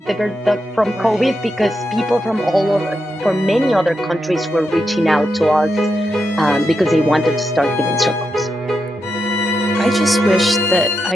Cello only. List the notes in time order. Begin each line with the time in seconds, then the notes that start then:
0.05 B2
0.83 B2
1.61 B2
2.36 D#3
3.20 D#3
3.97 D#3
4.71 G#2
5.41 G#2
6.11 G#2
6.83 B2
7.61 B2
8.34 B2
9.03 G#2